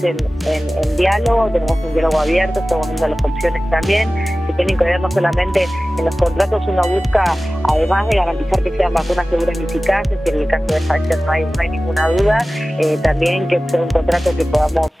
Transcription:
Already playing: D3 F#3 A3 D4 E4 F#4 A4 B5
0.19 D2, kick
0.41 D5, snare, closed hi-hat
0.55 closed hi-hat
0.69 closed hi-hat
0.83 D2, kick, closed hi-hat, open hi-hat
0.98 closed hi-hat
1.05 cross-stick
1.12 closed hi-hat
1.24 F#1 A2 A3 C#4 E4, kick, closed hi-hat
1.28 F#4 G#4 E5
1.36 A4
1.68 F#1 C#6, kick, closed hi-hat
2.11 F#5, snare, closed hi-hat
2.55 closed hi-hat
2.69 closed hi-hat
2.83 closed hi-hat
2.97 A5, closed hi-hat
3.19 F#1, kick
3.41 closed hi-hat
3.82 D#2 D#3 G3 D4 D#4 F4 G4 A4 D5 G5, snare, closed hi-hat
3.92 A#4
4.26 closed hi-hat
4.67 D2 D3 A3 D4 E4 F#4 A5, kick, closed hi-hat
4.71 F#4 C#5
5.11 D3 B5, closed hi-hat
5.33 D2, kick
5.54 snare, closed hi-hat
5.97 A5, closed hi-hat
6.12 closed hi-hat
6.19 D2, kick
6.26 closed hi-hat
6.40 F#5, closed hi-hat
6.83 B5, closed hi-hat
7.05 D2, kick
7.25 A3 D4 E4 F#4 D5 E5, snare, closed hi-hat
7.69 D2 D5 F#5, kick, closed hi-hat
8.09 F#1 E3 A3 E4 F#4 C#5 G#5, kick, closed hi-hat
8.14 C#5 G#5
8.54 F#1 A4, kick, closed hi-hat
8.97 B4, snare, closed hi-hat
9.40 closed hi-hat
9.55 closed hi-hat
9.69 closed hi-hat
9.83 C#5, closed hi-hat
10.05 F#1, kick
10.26 closed hi-hat
10.68 D#2 D#3 A#3 D#4 F4 G4 C5 D#5, snare, closed hi-hat
10.77 D#5
11.12 D5, closed hi-hat
11.34 D#5
11.52 D2 D3 A3 D4 E4 F#4 C#5 F#5, kick, closed hi-hat
11.56 F#4 C#5
11.97 E5 B5, closed hi-hat
12.19 D3 D5, kick
12.40 E5, snare, closed hi-hat
12.83 open hi-hat
13.05 C#3 F5, kick, cross-stick
13.24 C#3 B3 C#4 E4 F4, closed hi-hat
13.28 G#4 C#5
13.33 F4
13.69 closed hi-hat
13.90 C#2, kick
14.12 snare, closed hi-hat
14.26 closed hi-hat
14.40 closed hi-hat
14.55 C#2, kick, closed hi-hat, open hi-hat
14.69 closed hi-hat
14.77 cross-stick
14.83 closed hi-hat

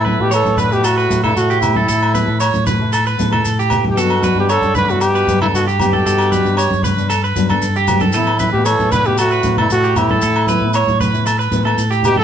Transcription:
Already playing: A2 E4
0.05 B3 E4 A4 B4, high conga
0.20 A2 B2 E4 G4 A4
0.31 E3 A4 C#5, low agogo, maracas
0.45 A2, high conga, maracas
0.57 D3 B4, high conga, low conga, maracas
0.71 B2 E4 G4 A4, maracas
0.84 A2 F#4 A4, low agogo, maracas
0.98 B4, maracas
1.10 A2 E4 A4, muted nylon-string guitar stroke, high conga, maracas
1.24 G2 E4 A4, low conga, low agogo
1.36 A2 F#4, maracas
1.50 G4, maracas
1.61 A2 B3 E4 A4, low conga, low agogo, maracas
1.75 A4, high conga
1.89 A2 A4, maracas
2.03 low agogo
2.14 B3 E4 A4 B4, high conga, maracas
2.26 A2 E4 A4
2.40 C#5, low agogo, maracas
2.54 A2, high conga, maracas
2.67 B4, high conga, low conga, maracas
2.80 E4 A4
2.93 A4, low agogo, maracas
3.06 B4, maracas
3.18 A2 B3 E4 A4, high conga, maracas
3.31 E4 A4, low conga, low agogo
3.45 A2, maracas
3.59 G4, maracas
3.70 B3 E4 A4, low conga, low agogo, maracas
3.85 high conga
3.90 B2 G4
3.96 G2 F#3 B3 D4 F#4 A4, maracas
4.02 B2
4.10 low agogo
4.22 F#3 B3 D4 B4, high conga, maracas
4.35 G2 B3 D4
4.40 B2 G4
4.49 D3 A4 C#5, low agogo, maracas
4.61 G2, high conga, maracas
4.75 B4, high conga, low conga, maracas
4.80 D3
4.89 A2 B3 D4 F#4, maracas
5.01 B2 G4, muted clean electric guitar stroke, low agogo, maracas
5.15 B4, maracas
5.27 G2 F#3 B3 D4, high conga, maracas
5.41 G2 B3 D4 E4 A4, low conga, low agogo
5.53 G2 B2 F#4, maracas
5.67 G4, maracas
5.79 B2 F#3 B3 D4 G4, low conga, low agogo, maracas
5.93 A4, high conga
6.06 G2 A4, maracas
6.19 low agogo, maracas
6.32 F#3 B3 D4 B4, high conga, maracas
6.44 G2 B3 D4, maracas
6.57 C#5, low agogo, maracas
6.71 G2, high conga, maracas
6.83 B4, high conga, low conga, maracas
6.98 B3 D4, maracas
7.10 A4, low agogo, maracas
7.24 B4, maracas
7.36 G2 F#3 B3 D4, high conga, maracas
7.49 B3 D4 A4, low conga, low agogo, maracas
7.62 G2, maracas
7.76 G4, maracas
7.87 F#3 B3 D4, low conga, low agogo, maracas
8.00 A4, high conga, maracas
8.13 A2 E3 B3 E4 A4, maracas
8.18 A2
8.27 low agogo
8.39 E3 B3 E4 B4, high conga, maracas
8.53 A2 B2 B3 G4, muted nylon-string guitar stroke
8.65 E3 A4 C#5, low agogo, maracas
8.79 A2, high conga, maracas
8.92 D3 B4, high conga, low conga, maracas
9.05 B2 B3 E4 G4, maracas
9.18 A2 F#4 A4, low agogo, maracas
9.31 B4, maracas
9.43 A2 E3 B3, high conga, maracas
9.47 E4
9.57 G2 B3 E4 A4, low conga, low agogo
9.70 A2 F#4, maracas
9.84 G4, maracas
9.96 A2 E3 B3 E4, low conga, low agogo, maracas
10.10 A4, high conga
10.21 A2 A4, maracas
10.36 low agogo
10.47 E3 B3 B4, high conga, maracas
10.51 E4
10.61 A2 B3 E4
10.73 C#5, low agogo, maracas
10.87 A2, high conga, maracas
11.00 B4, high conga, low conga, maracas
11.14 B3 E4, maracas
11.26 A4, low agogo, maracas
11.39 B4, maracas
11.51 A2 E3 B3 E4, high conga, maracas
11.65 B3 E4 A4, low agogo
11.78 A2, maracas
11.91 G4, maracas
12.03 B2 B3 E4 G4, low conga, low agogo, maracas
12.16 C#3 A4, high conga

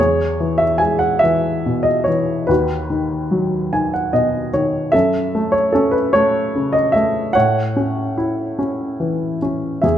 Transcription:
Already playing: C#5
0.00 E2 G#4
0.40 E3
0.58 E5
0.78 G#3 G#5
0.99 F#5
1.19 E5
1.23 E3
1.66 B2
1.83 D#5
2.04 E3 C#5
2.47 D#2 F#4 B4
2.90 D#3
3.31 F#3
3.73 D#3 G#5
3.94 F#5
4.13 B2 D#5
4.54 D#3 C#5
4.92 F#2 A4 E5
5.35 A3
5.52 C#5
5.72 C#4 A4
5.91 B4
6.13 A3 C#5
6.55 C#3
6.73 D#5
6.92 A3 E5
7.33 A2 C#5 F#5
7.76 C#4
8.18 E4
8.59 C#4
9.00 E3
9.42 C#4
9.82 E2 G#4 E5

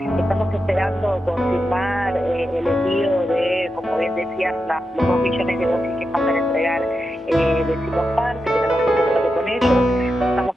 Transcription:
Already playing: C#3 G#3 A3 C#4
0.05 F#2 A3
0.10 F#1
0.74 A4 C#5 F#5
1.37 B3 A4 C#5 F#5
2.05 A4 C#5 F#5
2.65 A2 C#4
3.28 A4 C#5 F#5
3.84 A3 A4 C#5 F#5
4.44 A4 C#5 F#5
4.99 A1 A2 B3
5.62 A4 C#5 E5
6.16 C#4 A4 C#5 E5
6.76 A4 C#5 E5
7.31 C#2 E4
7.92 A4 C#5 E5
8.47 A4 C#5 E5
8.70 B4
8.79 A4
8.87 G#4
8.96 A4
9.06 A4 C#5 E5
9.61 B1 B3
10.20 F#4 D5 F#5

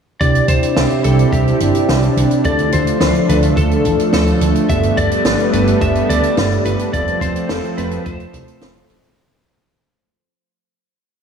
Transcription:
0.20 C2 C3 C4 D4 E4 G4 D5, kick, closed hi-hat
0.35 closed hi-hat
0.48 C2 C5, kick, closed hi-hat
0.63 closed hi-hat
0.77 C2, snare, closed hi-hat
0.90 closed hi-hat
1.04 C2 C4 D4 E4 G4 A4, closed hi-hat
1.19 closed hi-hat
1.33 C2 G4, kick, closed hi-hat
1.48 closed hi-hat
1.60 G1, closed hi-hat
1.75 closed hi-hat
1.89 C2, snare, closed hi-hat
2.03 closed hi-hat
2.17 C2, closed hi-hat
2.31 closed hi-hat
2.44 D2 F3 A3 D4 F4 A4 D5, kick, closed hi-hat
2.59 closed hi-hat
2.72 D2 C5, kick, closed hi-hat
2.87 closed hi-hat
3.00 D2, snare, closed hi-hat
3.15 closed hi-hat
3.29 D2 A3 D4 F4 A4 B4, closed hi-hat
3.43 closed hi-hat
3.57 D2 A4, kick, closed hi-hat
3.71 closed hi-hat
3.85 A1, kick, closed hi-hat
3.99 closed hi-hat
4.13 D2 A4, snare, closed hi-hat
4.27 closed hi-hat
4.41 D2, closed hi-hat
4.55 closed hi-hat
4.69 G1 G3 B3 D4 G4 A4 E5, kick, closed hi-hat
4.83 closed hi-hat
4.97 G1 D5, kick, closed hi-hat
5.11 closed hi-hat
5.25 G1, snare, closed hi-hat
5.39 closed hi-hat
5.53 G1 B3 D4 G4 A4 B4, closed hi-hat
5.67 closed hi-hat
5.81 G1 E5, kick, closed hi-hat
5.95 closed hi-hat
6.09 D2 D5, closed hi-hat
6.23 closed hi-hat
6.37 G1, snare, closed hi-hat
6.52 closed hi-hat
6.65 G1 B4, closed hi-hat
6.79 closed hi-hat
6.93 F1 F3 A3 C4 F4 A4 D5, kick, closed hi-hat
7.08 closed hi-hat
7.21 F1 C5, kick, closed hi-hat
7.36 closed hi-hat
7.49 F1 A4, snare, closed hi-hat
7.64 closed hi-hat
7.78 F1 A3 C4 F4 A4 B4, closed hi-hat
7.91 closed hi-hat
8.06 F1 C5, kick, closed hi-hat
8.20 closed hi-hat
8.33 C2, kick, closed hi-hat
8.48 A3 C4 F4 A4, closed hi-hat
8.61 F1, snare, closed hi-hat
8.77 closed hi-hat
8.90 F1 A3 C4 F4 A4, closed hi-hat
9.04 closed hi-hat

